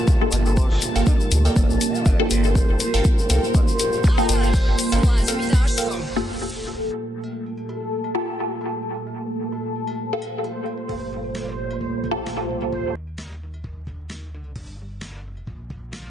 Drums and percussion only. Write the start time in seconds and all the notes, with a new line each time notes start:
0.07 kick, shaker
0.32 open hi-hat, shaker
0.46 shaker
0.57 kick, shaker
0.82 open hi-hat, shaker
0.96 shaker
1.06 kick, shaker
1.20 shaker
1.32 open hi-hat, shaker
1.45 shaker
1.56 kick, shaker
1.70 shaker
1.81 open hi-hat, shaker
1.95 shaker
2.06 kick, shaker
2.30 open hi-hat, shaker
2.44 shaker
2.55 kick, shaker
2.80 open hi-hat, shaker
2.94 shaker
3.04 kick, shaker
3.19 shaker
3.30 open hi-hat, shaker
3.44 shaker
3.54 kick, shaker
3.68 shaker
3.79 open hi-hat, shaker
3.92 shaker
4.04 kick, shaker
4.18 shaker
4.29 open hi-hat, shaker
4.43 shaker
4.54 kick, shaker
4.79 open hi-hat, shaker
4.92 open hi-hat, shaker
5.03 kick, shaker
5.17 shaker
5.27 open hi-hat, shaker
5.42 shaker
5.53 kick, shaker
5.67 shaker
5.77 open hi-hat, shaker
5.91 shaker